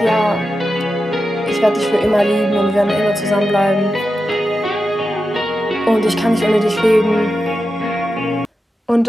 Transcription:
Already playing: B3 D#4 G#4 G#5
0.03 C#2 C#3 F3 G#3 C#5 F5
0.07 B3 F4 G#4 C#5
0.40 C#2 B3
0.60 B4
0.76 C#4
1.10 C#2 B3 A#4
1.45 C#2 G#3 B3 C#4 F4 G#4
1.50 G#4
1.82 C#2 G#4 B4
2.16 C#2 G#3 B3 C#4 F4 C#5
2.21 G#4
2.52 F#1 G#4
2.85 G#1 G#2 D#3 F#3 G#4 D#5
2.90 B3 D#4 G#4 D#5
3.22 G#1 B3
3.41 D#5
3.58 D#4
3.93 G#1 B3 B4
4.27 G#1 F#3 B3 D#4 G#4
4.32 G#4
4.64 G#1 F#4 G#4
4.98 G#1 F#3 B3 D#4
5.03 G#4
5.19 F#4
5.34 F1 F#4 A#4
5.67 F#1 F#3 C#4 F#4 A#4 F5 C#6
5.75 A#4
6.05 F#1 F3
6.40 A#3 G#4
6.75 F#1 F3 A#4
7.09 F#1 F#3 A#3 C#4 F4
7.14 A#4
7.45 F#1 C#4
7.80 F#1 F#3 A#3 C#4 F4
7.85 A#4
8.16 B1 C#4

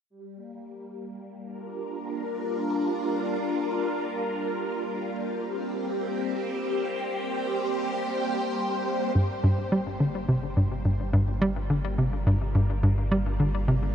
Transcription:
0.10 G3
0.35 A#3
1.38 D4
1.43 A#4
1.47 F4
5.20 G4
5.45 C4
6.18 C5
9.15 G1 G2
9.44 G2
9.72 G3
10.00 D3
10.28 C3
10.49 D4
10.57 G2
10.85 G2
11.07 F4
11.13 G2
11.42 G3
11.70 D3
11.74 A#4
11.98 C3
12.27 G2
12.55 G2
12.83 G2
13.12 G3
13.40 D3
13.68 C3

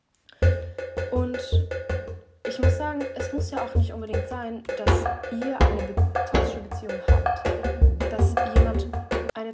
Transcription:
0.42 cowbell, djembe tone, djembe bass
0.78 cowbell
0.97 cowbell, djembe slap
1.16 djembe tone
1.34 cowbell
1.52 djembe bass
1.71 cowbell
1.90 cowbell, djembe tone
2.08 djembe slap
2.45 cowbell, djembe slap
2.63 cowbell, djembe tone, djembe bass
3.01 cowbell
3.20 cowbell, djembe slap
3.38 djembe tone
3.57 cowbell
3.75 djembe bass
4.13 cowbell, djembe slap, djembe tone
4.31 djembe slap
4.68 cowbell, djembe slap
4.86 bombo rim, bombo low, cowbell, djembe slap, djembe tone, djembe bass
5.06 bombo rim
5.23 cowbell
5.42 bombo rim, cowbell
5.60 bombo low, djembe slap, djembe tone
5.79 cowbell
5.97 bombo rim, djembe slap, djembe bass
6.15 bombo rim, cowbell
6.34 bombo low, cowbell, djembe slap, djembe tone
6.53 djembe slap
6.71 bombo rim, djembe slap
6.89 cowbell
7.08 bombo rim, bombo low, cowbell, djembe tone, djembe bass
7.26 bombo rim
7.45 cowbell, djembe slap
7.63 bombo rim, cowbell, djembe tone
7.81 bombo low, djembe tone
8.00 cowbell, djembe slap
8.19 bombo rim, djembe slap, djembe tone, djembe bass
8.37 bombo rim, cowbell
8.56 bombo low, cowbell, djembe slap, djembe tone
8.74 djembe slap, djembe tone
8.93 bombo rim, djembe slap
9.11 cowbell, djembe slap

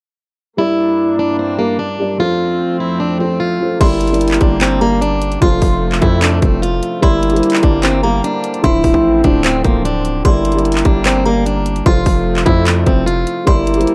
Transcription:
0.57 G2 G3 A#3 D4 E4 G4 A#4 D5
1.19 D4
1.39 C4
1.58 G3 A#3 G4 A#4 D5
1.79 D4
1.98 G3 G4 A#4 D5
2.18 F2 F3 A3 C4 F4 A4 C5
2.80 E4
3.00 D4
3.18 F3 C4 F4 A4 C5
3.40 F4
3.59 F3 F4 A4 C5
3.80 G1 D3 G3 A#3 E4 G4 A#4 D5 C6, kick, closed hi-hat, crash
4.01 closed hi-hat, open hi-hat
4.08 G3 G4, closed hi-hat
4.12 A#4 D5, closed hi-hat
4.21 closed hi-hat
4.28 clap, closed hi-hat
4.34 closed hi-hat
4.40 G1 G3 D4 G4 A#4 D5, kick, closed hi-hat
4.61 C4, clap, closed hi-hat
4.80 G3 A#3 G4 A#4 D5 A#5
5.01 D4, closed hi-hat
5.22 closed hi-hat
5.32 closed hi-hat
5.41 F1 C3 F3 A3 F4 A4 C5 C6, kick, closed hi-hat
5.62 F1, kick, open hi-hat
5.92 clap
6.00 F2 F3 E4 F4 A4 C5, kick, closed hi-hat
6.22 D4, clap, closed hi-hat
6.42 F1 C4, kick, closed hi-hat
6.62 F4, closed hi-hat
6.83 closed hi-hat
7.01 G1 D3 G3 A#3 E4 G4 A#4 D5 C6, kick, closed hi-hat
7.23 closed hi-hat, open hi-hat
7.30 G3 G4, closed hi-hat
7.34 A#4 C5, closed hi-hat
7.43 closed hi-hat
7.50 clap, closed hi-hat
7.57 closed hi-hat
7.61 G1 G3 D4 G4 D5, kick, closed hi-hat
7.83 C4, clap, closed hi-hat
8.02 G3 A#3 G4 A#4 F5 A#5
8.24 D4, closed hi-hat
8.44 closed hi-hat
8.54 closed hi-hat
8.62 D1 D3 F3 A3 C4 D4 E4 C5 C6, kick, closed hi-hat
8.84 D1, kick, open hi-hat
8.94 A1, kick
9.23 D1 D3 D4 F4 C5, kick, closed hi-hat
9.44 C4, clap, closed hi-hat
9.64 D1 A#3, kick, closed hi-hat
9.85 D4, closed hi-hat
10.05 closed hi-hat
10.24 G1 G3 A#3 E4 G4 A#4 D5 C6, kick, closed hi-hat
10.45 closed hi-hat, open hi-hat
10.52 G3 G4, closed hi-hat
10.56 A#4 D5, closed hi-hat
10.65 closed hi-hat
10.72 clap, closed hi-hat
10.79 closed hi-hat
10.84 G1 G3 D4 G4 D5, kick, closed hi-hat
11.05 C4, clap, closed hi-hat
11.24 G3 A#3 G4 A#4 D5 A#5
11.46 D4, closed hi-hat
11.66 closed hi-hat
11.76 closed hi-hat
11.85 F1 C3 F3 A3 F4 A4 C5 C6, kick, closed hi-hat
12.06 F1, kick, open hi-hat
12.36 clap
12.44 F2 F3 E4 F4 A4 C5, kick, closed hi-hat
12.66 D4, clap, closed hi-hat
12.86 F1 C4, kick, closed hi-hat
13.06 F4, closed hi-hat
13.27 closed hi-hat
13.45 G1 D3 G3 A#3 E4 G4 A#4 D5 C6, kick, closed hi-hat
13.67 closed hi-hat, open hi-hat
13.74 G3 G4, closed hi-hat
13.78 A#4 C5, closed hi-hat
13.87 closed hi-hat

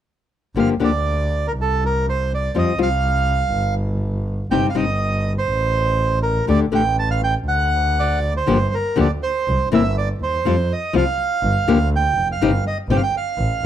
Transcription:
0.55 G1 D3 F3 A#3 D4 G4 F5
0.80 D2 D3 F3 A#3 D4 G4
0.84 D5
1.48 A#4
1.56 C2
1.61 A4
1.86 A#4
2.09 C5
2.35 D5
2.54 F2 F3 G3 C4 F4 D#5
2.78 C2 F3 G3 C4 F4
2.82 F5
3.52 G1
4.50 G1 C3 G3 C4 D#4 G4 G5
4.70 F5
4.74 G1 C3 G3 C4 D#4 G4 D#5
5.38 C5
5.49 A1
6.23 A#4
6.47 D2 D3 A3 D4 G4 D5
6.71 A1 D3 A3 D4 G4
6.75 G5
6.99 A5
7.11 F5
7.24 G5
7.45 D2 F#5
8.00 D5
8.37 C5
8.46 G1 D3 F3 A#3 D4 G4
8.74 A#4
8.96 D2 D3 F3 A#3 D4 G4
9.00 D5
9.23 C5
9.48 C2
9.71 G1 C3 E3 A#3 C4 E4 E5
9.98 D5
10.21 D#2 C5
10.44 F2 F3 G3 C4 F4
10.72 D#5
10.93 C2 F3 G3 C4 F4
10.98 F5
11.43 G1
11.68 D2 D3 F3 A#3 D4 G4
11.96 G5
12.17 F1
12.32 F5
12.41 G1 C3 G3 C4 D#4 G4
12.67 D#5
12.89 G1 C3 G3 C4 D#4 G4 G5
12.97 F5
13.03 G5
13.17 F5
13.38 A1

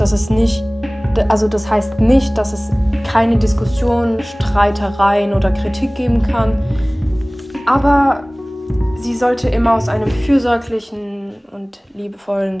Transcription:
0.00 C#2 G#4
0.20 E2
0.31 C#2, kick, closed hi-hat
0.41 C#5
0.62 closed hi-hat
0.83 G#5, snare, closed hi-hat
1.04 C#2, kick, cross-stick
1.15 closed hi-hat
1.25 G#4
1.36 closed hi-hat
1.46 closed hi-hat
1.67 C#5, closed hi-hat
1.99 C#2, kick
2.09 C#2 G#5
2.30 closed hi-hat
2.41 closed hi-hat
2.51 closed hi-hat
2.72 C#2, kick
2.83 closed hi-hat
2.93 C#5, snare
3.04 G#2
3.14 closed hi-hat
3.19 C#2
3.35 C#2 G#4, kick, closed hi-hat
3.56 C#3
3.66 E2, kick, closed hi-hat
3.77 C#5
3.98 closed hi-hat
4.19 G#5, snare, closed hi-hat
4.40 C#2, kick, cross-stick
4.50 closed hi-hat
4.61 G#4
4.71 closed hi-hat
4.82 closed hi-hat
5.03 C#5, closed hi-hat
5.34 C#2, kick
5.45 C#2 G#5
5.66 snare, closed hi-hat
5.76 closed hi-hat
5.87 closed hi-hat
6.08 C#2, kick
6.18 closed hi-hat
6.29 E2 C#5, snare
6.39 C#2, kick
6.50 closed hi-hat
6.60 C#3
6.71 D#2 D#4, kick, closed hi-hat
6.92 F#2
7.02 D#2, kick, closed hi-hat
7.12 F#4
7.34 closed hi-hat
7.55 A#5, snare, closed hi-hat
7.76 D#2, kick, cross-stick
7.86 closed hi-hat
7.96 D#4
8.07 closed hi-hat
8.18 closed hi-hat
8.39 F#4, closed hi-hat
8.70 D#2, kick
8.80 D#2 A#5
9.01 closed hi-hat
9.12 closed hi-hat
9.22 closed hi-hat
9.43 D#2, kick
9.54 closed hi-hat
9.64 F#4, snare
9.75 A#2
9.85 closed hi-hat
9.91 D#2
10.06 D#2 D#4 F#4 A#4, kick, snare

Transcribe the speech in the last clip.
dass es nicht, also das heißt nicht, dass es keine Diskussion, Streitereien oder Kritik geben kann, aber sie sollte immer aus einem fürsorglichen und liebevollen